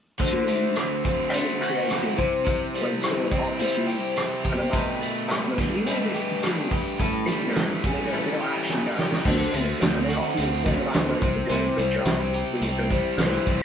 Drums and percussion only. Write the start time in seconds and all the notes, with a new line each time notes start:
0.20 kick, closed hi-hat
0.48 closed hi-hat
0.76 cross-stick, closed hi-hat
1.05 kick, closed hi-hat
1.33 closed hi-hat
1.62 closed hi-hat
1.90 cross-stick, closed hi-hat
2.19 kick, closed hi-hat
2.46 kick, closed hi-hat
2.75 closed hi-hat
3.03 cross-stick, closed hi-hat
3.31 kick, closed hi-hat
3.60 closed hi-hat
3.88 closed hi-hat
4.17 cross-stick, closed hi-hat
4.45 kick, closed hi-hat
4.73 kick, closed hi-hat
5.02 closed hi-hat
5.30 cross-stick, closed hi-hat
5.58 kick, closed hi-hat
5.87 closed hi-hat
6.14 closed hi-hat
6.43 cross-stick, closed hi-hat
6.71 kick, closed hi-hat
7.00 kick, closed hi-hat
7.28 closed hi-hat
7.55 snare, closed hi-hat
7.83 kick, closed hi-hat
8.69 snare
8.98 snare
9.12 snare
9.25 kick, crash
9.54 closed hi-hat
9.81 snare, closed hi-hat
10.10 closed hi-hat
10.37 closed hi-hat
10.66 kick, closed hi-hat
10.94 snare, closed hi-hat
11.21 kick, closed hi-hat
11.49 closed hi-hat
11.78 closed hi-hat
12.05 snare, closed hi-hat
12.34 closed hi-hat
12.62 closed hi-hat
12.90 kick, closed hi-hat
13.18 snare, closed hi-hat
13.47 kick, closed hi-hat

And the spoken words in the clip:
to any creative when someone offers you an amount of money, even if it's through ignorance and they don't they don't actually know and it's innocent and they offer you a certain amount of money for doing a good job when you're done for free